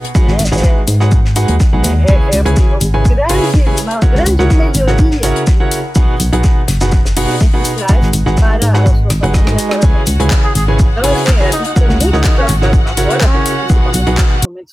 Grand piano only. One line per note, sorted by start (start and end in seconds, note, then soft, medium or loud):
0.15 0.32 G#3 medium
0.15 0.32 D#4 medium
0.15 0.32 F#4 medium
0.15 0.32 G#4 medium
0.15 0.32 B4 medium
0.15 0.32 F#5 medium
0.52 0.79 G#3 medium
0.52 0.79 D#4 medium
0.52 0.79 F#4 medium
0.52 0.79 G#4 medium
0.52 0.79 B4 medium
0.52 0.79 F#5 medium
1.00 1.17 G#3 medium
1.00 1.17 D#4 medium
1.00 1.17 F#4 medium
1.00 1.17 G#4 medium
1.00 1.17 B4 medium
1.00 1.17 F#5 medium
1.36 1.53 G#3 medium
1.36 1.53 D#4 medium
1.36 1.53 F#4 medium
1.36 1.53 G#4 medium
1.36 1.53 B4 medium
1.36 1.53 F#5 medium
1.73 1.89 G#3 medium
1.73 1.89 D#4 medium
1.73 1.89 F#4 medium
1.73 1.89 G#4 medium
1.73 1.89 B4 medium
1.73 1.89 F#5 medium
2.08 2.26 C#3 medium
2.08 2.26 E4 medium
2.08 2.26 G#4 medium
2.08 2.26 B4 medium
2.08 2.26 C#5 medium
2.08 2.26 G#5 medium
2.45 2.72 C#3 medium
2.45 2.72 E4 medium
2.45 2.72 G#4 medium
2.45 2.72 B4 medium
2.45 2.72 C#5 medium
2.45 2.72 G#5 medium
2.94 3.10 C#3 medium
2.94 3.10 E4 medium
2.94 3.10 G#4 medium
2.94 3.10 B4 medium
2.94 3.10 C#5 medium
2.94 3.10 G#5 medium
3.29 3.47 C#3 medium
3.29 3.47 E4 medium
3.29 3.47 G#4 medium
3.29 3.47 B4 medium
3.29 3.47 C#5 medium
3.29 3.47 G#5 medium
3.66 3.77 C#3 medium
3.66 3.77 E4 medium
3.66 3.77 G#4 medium
3.66 3.77 B4 medium
3.66 3.77 C#5 medium
3.66 3.77 G#5 medium
4.02 4.19 C#3 medium
4.02 4.19 E4 medium
4.02 4.19 F#4 medium
4.02 4.19 A#4 medium
4.02 4.19 C#5 medium
4.02 4.19 F#5 medium
4.39 4.66 C#3 medium
4.39 4.66 E4 medium
4.39 4.66 F#4 medium
4.39 4.66 A#4 medium
4.39 4.66 C#5 medium
4.39 4.66 F#5 medium
4.87 5.04 C#3 medium
4.87 5.04 E4 medium
4.87 5.04 F#4 medium
4.87 5.04 A#4 medium
4.87 5.04 C#5 medium
4.87 5.04 F#5 medium
5.23 5.40 C#3 medium
5.23 5.40 E4 medium
5.23 5.40 F#4 medium
5.23 5.40 A#4 medium
5.23 5.40 C#5 medium
5.23 5.40 F#5 medium
5.60 5.76 C#3 medium
5.60 5.76 E4 medium
5.60 5.76 F#4 medium
5.60 5.76 A#4 medium
5.60 5.76 C#5 medium
5.60 5.76 F#5 medium
5.96 6.13 B2 medium
5.96 6.13 D#4 medium
5.96 6.13 F#4 medium
5.96 6.13 G#4 medium
5.96 6.13 B4 medium
5.96 6.13 F#5 medium
6.33 6.59 B2 medium
6.33 6.59 D#4 medium
6.33 6.59 F#4 medium
6.33 6.59 G#4 medium
6.33 6.59 B4 medium
6.33 6.59 F#5 medium
6.81 6.97 B2 medium
6.81 6.97 D#4 medium
6.81 6.97 F#4 medium
6.81 6.97 G#4 medium
6.81 6.97 B4 medium
6.81 6.97 F#5 medium
7.17 7.34 B2 medium
7.17 7.34 D#4 medium
7.17 7.34 F#4 medium
7.17 7.34 G#4 medium
7.17 7.34 B4 medium
7.17 7.34 F#5 medium
7.54 7.70 B2 medium
7.54 7.70 D#4 medium
7.54 7.70 F#4 medium
7.54 7.70 G#4 medium
7.54 7.70 B4 medium
7.54 7.70 F#5 medium
7.89 8.06 G#3 medium
7.89 8.06 D#4 medium
7.89 8.06 F#4 medium
7.89 8.06 G#4 medium
7.89 8.06 B4 medium
7.89 8.06 F#5 medium
8.26 8.53 G#3 medium
8.26 8.53 D#4 medium
8.26 8.53 F#4 medium
8.26 8.53 G#4 medium
8.26 8.53 B4 medium
8.26 8.53 F#5 medium
8.74 8.91 G#3 medium
8.74 8.91 D#4 medium
8.74 8.91 F#4 medium
8.74 8.91 G#4 medium
8.74 8.91 B4 medium
8.74 8.91 F#5 medium
9.23 9.32 G#3 medium
9.23 9.32 D#4 medium
9.23 9.32 F#4 medium
9.23 9.32 G#4 medium
9.23 9.32 B4 medium
9.23 9.32 F#5 medium
9.34 9.80 G#3 medium
9.34 9.80 D#4 medium
9.34 9.80 F#4 medium
9.34 9.80 G#4 medium
9.34 9.80 B4 medium
9.34 9.80 D#5 medium
9.83 10.00 C#3 medium
9.83 10.00 E4 medium
9.83 10.00 G#4 medium
9.83 10.00 B4 medium
9.83 10.00 C#5 medium
9.83 10.00 G#5 medium
10.20 10.46 C#3 medium
10.20 10.46 E4 medium
10.20 10.46 G#4 medium
10.20 10.46 B4 medium
10.20 10.46 C#5 medium
10.20 10.46 G#5 medium
10.68 10.84 C#3 medium
10.68 10.84 E4 medium
10.68 10.84 G#4 medium
10.68 10.84 B4 medium
10.68 10.84 C#5 medium
10.68 10.84 G#5 medium
11.04 11.21 C#3 medium
11.04 11.21 E4 medium
11.04 11.21 G#4 medium
11.04 11.21 B4 medium
11.04 11.21 C#5 medium
11.04 11.21 G#5 loud
11.41 11.51 C#3 medium
11.41 11.51 E4 medium
11.41 11.51 G#4 medium
11.41 11.51 B4 medium
11.41 11.51 C#5 medium
11.41 11.51 G#5 medium
11.76 11.93 C#3 medium
11.76 11.93 E4 medium
11.76 11.93 F#4 medium
11.76 11.93 A#4 medium
11.76 11.93 C#5 medium
11.76 11.93 F#5 medium
12.13 12.40 C#3 medium
12.13 12.40 E4 medium
12.13 12.40 F#4 medium
12.13 12.40 A#4 medium
12.13 12.40 C#5 medium
12.13 12.40 F#5 medium
12.62 12.78 C#3 medium
12.62 12.78 E4 medium
12.62 12.78 F#4 medium
12.62 12.78 A#4 medium
12.62 12.78 C#5 medium
12.62 12.78 F#5 medium
12.97 13.14 C#3 medium
12.97 13.14 E4 medium
12.97 13.14 F#4 medium
12.97 13.14 A#4 medium
12.97 13.14 C#5 medium
12.97 13.14 F#5 medium
13.34 13.51 C#3 medium
13.34 13.51 E4 medium
13.34 13.51 F#4 medium
13.34 13.51 A#4 medium
13.34 13.51 C#5 medium
13.34 13.51 F#5 medium
13.70 13.87 B2 medium
13.70 13.87 D#4 medium
13.70 13.87 F#4 medium
13.70 13.87 G#4 medium
13.70 13.87 B4 medium
13.70 13.87 F#5 medium
14.07 14.33 B2 medium
14.07 14.33 D#4 medium
14.07 14.33 F#4 medium
14.07 14.33 G#4 medium
14.07 14.33 B4 medium
14.07 14.33 F#5 medium